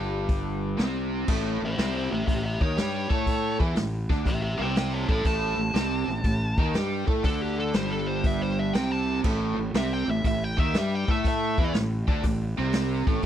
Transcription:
Already playing: G1 G2 G3 A5
0.29 kick, open hi-hat
0.77 C2 C3 C4, snare, open hi-hat
1.28 A1 A2 A3, kick, crash
1.62 A1 A2 E4
1.66 C5
1.78 C2 C3 C4 E4, snare, open hi-hat
1.82 C5
1.98 E4 C5
2.11 A1 A2 G4 E5
2.27 A1 A2 G4 E5, kick, open hi-hat
2.44 G4 E5
2.61 D#2 D#3 D#4 C#5, kick
2.77 G2 G3 G4, snare, open hi-hat
3.10 A2 A3 A4, kick
3.26 kick, open hi-hat
3.59 E2 E3 E4, kick
3.75 A1 A2, snare, open hi-hat
4.10 D2 D3 D4, kick, snare
4.25 A1 A2 G4 E5, kick, open hi-hat
4.42 G4 E5
4.58 C2 C3 C4 E5 G5
4.76 E5 G5, snare, open hi-hat
4.93 C#5 A5
5.08 A1 A2 A3 C#5 A5, kick
5.25 A1 A2 A3 A5, kick, open hi-hat
5.58 A1 A2
5.74 C2 C3 C4, snare, open hi-hat
6.08 A1 A2, snare
6.24 A1 A2, kick, open hi-hat
6.58 D#2 D#3 D#4, kick
6.74 G2 G3 G4, snare, open hi-hat
7.07 A2 A3 A4, kick
7.23 D2 D3 D4 A4, kick, open hi-hat
7.42 G4
7.60 A4
7.73 G1 G2 G3 C5, snare, open hi-hat
7.91 A4
8.07 C5
8.24 E5, kick, open hi-hat
8.42 C5
8.59 E5
8.73 C2 C3 C4 G5, snare, open hi-hat
8.91 A5
9.24 A1 A2 A3, kick, crash
9.58 A1 A2
9.74 C2 C3 C4 E5, snare, open hi-hat
9.93 G5
10.08 A1 A2 E5
10.24 A1 A2 E5, kick, open hi-hat
10.44 G5
10.58 D#2 D#3 D#4 E5, kick
10.74 G2 G3 G4, snare, open hi-hat
10.78 E5
10.95 G5
11.08 A2 A3 A4 E5, kick
11.24 E5, kick, open hi-hat
11.58 E2 E3 E4, kick
11.73 A1 A2, snare, open hi-hat
12.08 D2 D3 D4, kick
12.23 A1 A2, kick, open hi-hat
12.58 C2 C3 C4
12.73 snare, open hi-hat
13.07 A1 A2 A3, kick
13.22 open hi-hat

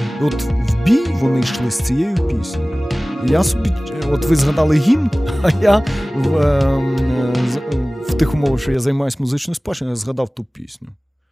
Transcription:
Already playing: G#3 A#3 C#4 F4 A#4 F5 G#5 C#6
0.30 A#1 G#3 A#3 C#4 F4 A#4, closed hi-hat
0.50 kick
0.68 kick, closed hi-hat
1.05 F2, closed hi-hat
1.24 G#3 A#3 C#4 F4 A#4
1.42 snare, closed hi-hat
1.79 C#5 F5 D#6, kick, closed hi-hat
2.15 D#2 F#3 C#4 D#4 F4 A#4, kick, closed hi-hat
2.54 D#2, closed hi-hat
2.72 C#2
2.91 D#1, snare, closed hi-hat
3.27 D#2 F#3 C#4 D#4 F4 A#4, closed hi-hat
3.47 kick
3.65 kick, closed hi-hat
4.02 A#1, closed hi-hat
4.20 F#3 C#4 D#4 F4 A#4
4.39 snare, closed hi-hat
4.58 D#2
4.76 G#4 A#5, closed hi-hat
4.95 F#2
5.12 C#2 G#3 C#4 F4 F#4 A#4, kick, closed hi-hat
5.32 C#2
5.50 F#2, closed hi-hat
5.69 C#2
5.87 F#1, snare, closed hi-hat
6.23 F#2 G#3 C#4 F4 F#4 A#4, closed hi-hat
6.43 kick
6.61 kick, closed hi-hat
6.98 C#2, closed hi-hat
7.15 G#3 C#4 F4 F#4 A#4
7.35 snare, closed hi-hat
7.72 kick, closed hi-hat
8.08 G#1 G#3 B3 D#4 F#4 A#4 G#5, kick, closed hi-hat
8.46 G#1, closed hi-hat
8.65 F#1

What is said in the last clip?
І от в бій вони йшли з цією піснею. І я собі, от ви згадали гімн, а я в е, в тих умовах, що я займаюся музичною спадщиною, згадав ту пісню.